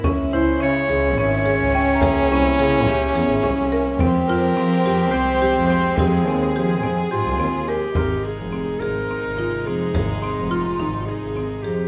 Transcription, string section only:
Already playing: E4
0.03 G#3 C#4
2.02 A#3
3.99 F3 G#3 G4
5.97 G#4
7.96 C3 G#3 D#4

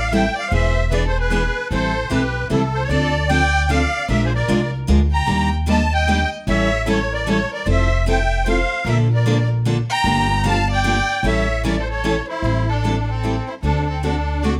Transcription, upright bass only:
Already playing: A1
0.52 E1
1.71 A1
2.10 B1
2.50 C2
2.89 D2
4.09 A#1
4.48 C2
4.89 D2
5.28 D#2
6.47 A1
7.66 F1
8.85 A#1
10.04 G1
11.23 A1
12.42 A1
13.63 D2

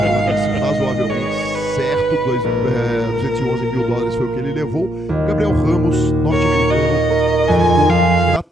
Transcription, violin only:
Already playing: F5
0.27 D#5
1.10 C#5
1.55 B4
2.44 A#4
6.32 C#5
6.71 D#5
7.48 G#5
7.90 F5

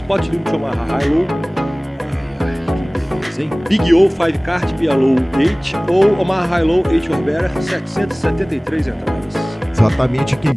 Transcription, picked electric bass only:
Already playing: E1
0.18 G#1
0.46 A1
0.73 E2
1.01 C#2
1.29 G#1
1.57 C#2
2.00 C#2
2.40 E2
2.68 F#1
2.95 C#2
3.24 A1
3.51 E1
3.79 E1
4.22 E1
4.63 G#1
4.90 A1
5.18 E2
5.46 C#2
5.74 G#1
6.01 C#2
6.45 C#2
6.85 E2
7.12 F#1
7.40 C#2
7.68 A1
7.96 E1
8.24 E1
8.67 E1
9.07 G#1
9.34 A1
9.62 E2
9.90 C#2
10.18 G#1
10.46 C#2

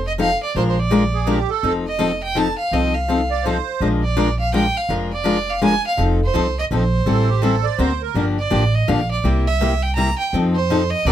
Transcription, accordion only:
1.14 G#4
1.28 G4
1.50 A4
3.31 D5
3.44 C5
7.06 A4
7.29 G4
7.42 A4
7.63 D5
7.78 C5
8.02 A#4

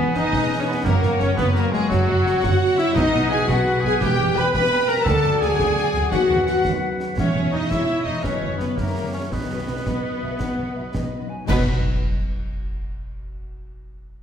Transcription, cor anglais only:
Already playing: B3
0.17 D#4
0.61 C#4
0.67 B3
0.85 A#3
1.20 C#4
1.37 B3
1.53 A#3
1.71 G#3
1.89 F#3
2.42 F#4
2.78 E4
2.94 D#4
3.30 G#4
3.47 F#4
3.81 G#4
4.01 G4
4.37 B4
4.53 B4
4.88 A#4
5.04 A4
5.41 G#4
6.11 F#4
6.47 F#4
7.17 C#4
7.53 D#4
7.70 E4
8.05 D#4
8.23 C#4
8.57 B3
8.75 A#3
9.13 C#4
9.33 B3
11.50 B4

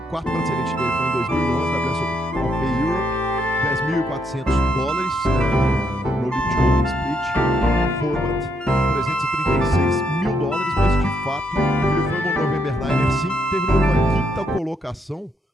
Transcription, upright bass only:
Already playing: B1
0.26 E2
1.31 E2
2.35 A1
4.46 C2
5.25 G1
5.52 C2
6.05 C2
6.37 A1
6.45 A#1
6.51 B1
6.57 C2
7.35 C2
7.61 A#1
8.13 F1
8.67 C2
9.46 G1
9.72 F2
10.25 C2
10.77 G1
11.56 D2
11.82 G1
12.35 D2
12.69 A1
12.76 A#1
12.82 B1
12.89 C2
13.68 G1
13.94 A1
14.48 E1

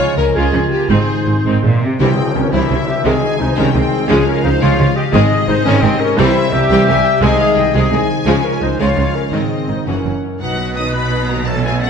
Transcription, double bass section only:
0.17 C#2
0.35 C#2
0.53 C#2
0.89 G#1
1.26 G#1
1.45 G#1
1.63 G#1
2.00 C2
2.35 C2
2.52 C2
2.70 C2
3.05 C2
3.40 C2
3.57 C2
3.75 C2
4.09 C#2
4.44 C#2
4.62 C#2
4.79 C#2
5.13 G#1
5.48 G#1
5.66 G#1
5.83 G#1
6.17 C2
6.52 C2
6.69 C2
6.87 C2
7.21 C2
7.57 C2
7.74 C2
7.92 C2
8.27 C#2
8.62 C#2
8.79 C#2
8.97 C#2
9.32 G#1
9.69 G#1
9.87 F#1
10.05 F#1
10.41 B1

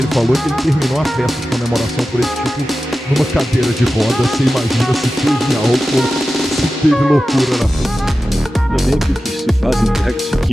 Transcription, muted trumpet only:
0.35 G#4
0.49 G#4
1.05 A#4
1.19 A#4
2.22 G#4
2.36 G#4
2.46 G#4
4.10 G#4
4.24 G#4
4.80 F#4
4.94 F#4
5.27 G#4
5.41 G#4
5.97 A#4
6.11 A#4
6.91 C#5
7.85 G#4
7.99 G#4
8.55 A#4
8.69 A#4
9.72 G#4
9.86 G#4
9.96 G#4

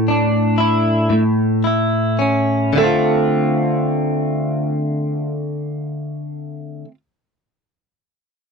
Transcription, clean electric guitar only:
Already playing: A2
0.08 D4
0.58 E4
1.10 A2
1.64 E4
2.19 C#4
2.73 D3
2.77 A3 C4
2.84 F4

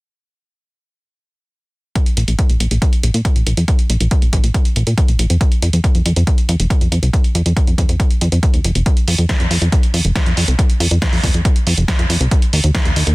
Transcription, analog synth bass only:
2.17 A#1
2.28 A#1
2.50 A#1
2.60 A#1
2.71 A#1
3.03 A#1
3.14 A#2
3.36 A#1
3.47 A#1
3.57 F2
3.90 A#1
4.00 A#1
4.22 A#1
4.33 A#1
4.43 A#1
4.76 A#1
4.87 A#2
5.08 A#1
5.19 A#1
5.30 F2
5.62 F2
5.73 F2
5.95 F2
6.06 F2
6.16 F2
6.49 F2
6.60 F1
6.81 F2
6.92 F2
7.03 C2
7.35 F2
7.46 F2
7.67 F2
7.78 F2
7.89 F2
8.21 F2
8.32 F2
8.54 D#2
8.64 F1
8.75 F1
9.08 F2
9.18 F2
9.40 F2
9.51 F2
9.61 F2
9.94 F2
10.05 F1
10.26 F2
10.37 F2
10.48 C2
10.80 F2
10.91 F2
11.13 F2
11.23 F2
11.34 F2
11.67 F2
11.77 F1
11.99 F2
12.10 F2
12.20 C2
12.53 D#2
12.64 D#2
12.85 D#2
12.96 D#2
13.07 D#2

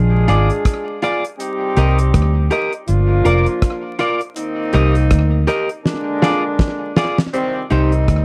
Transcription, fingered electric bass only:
Already playing: A#1
0.29 G#1
1.77 C2
2.14 D2
2.89 G1
3.26 F1
4.74 C2
5.12 D2
7.71 C2
8.08 D2

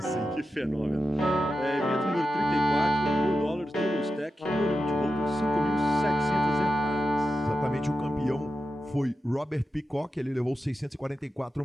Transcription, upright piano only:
0.03 D#3 C4 F#4
1.19 F#3 A3 D4
1.79 F#3 A3 D4
3.05 F#3 A3 D4
3.74 F#3 A3 D4
4.45 F#3 A3
4.52 D4

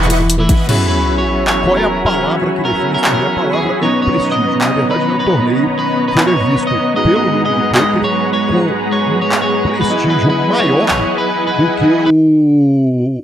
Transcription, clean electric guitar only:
0.00 E3 E4
0.40 E3 E4
0.69 B4
0.89 B4
1.18 C#5
1.47 C#5
1.77 A#4
2.06 A#4
2.65 A#4
2.94 A#4
3.14 A#4
3.53 G#4
3.83 C#5
4.02 C#5
4.32 D#5
4.61 D#5
4.91 B4
5.20 B4
5.79 B4
6.08 B4
6.28 C#5
6.67 D#5
6.96 D#5
7.16 D#5
7.45 D#5
7.75 D#5
8.04 C#5
8.33 C#5
8.92 C#5
9.22 C#5
9.42 C#5
9.81 B4
10.10 B4
10.30 B4
10.60 C#5
10.89 C#5
11.18 B4
11.47 B4
12.06 B4

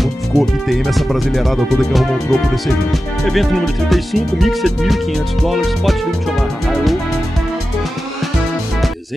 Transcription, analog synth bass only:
0.23 A#1
0.35 A#2
0.48 D#1
0.72 D#1
0.84 D#1
0.96 D#1
1.09 D#1
1.21 D#1
1.34 D#1
1.45 D#1
1.70 D#1
1.83 D#2
1.95 D#1
2.20 D#2
2.32 D#2
2.44 D#1
2.69 D#1
2.81 D#1
2.93 D#1
3.05 D#1
3.18 D#1
3.30 D#1
3.43 D#1
3.67 D#1
3.79 D#2
3.92 D#1
4.16 D#2
4.28 D#2
4.41 F1
4.65 F1
4.78 F1
4.90 F1
5.02 F1
5.14 F1
5.27 F1
5.39 F1
5.64 F1
5.76 F2
5.89 F1
6.13 F2
6.25 F2
6.38 E1
6.62 E1
6.75 E1
6.87 E1
6.99 E1
7.11 E1
7.23 E1
7.36 E1
7.60 E1
7.73 E1
8.34 A1
8.59 A1
8.71 A1
8.84 A1

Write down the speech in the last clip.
mundo que ficou ITM, essa brasileirada toda que arrumou um troco nesse evento. Evento número 35, Mixed 1.500 dólares, Pot Limit Omaha High Low. Ai, ai, que beleza,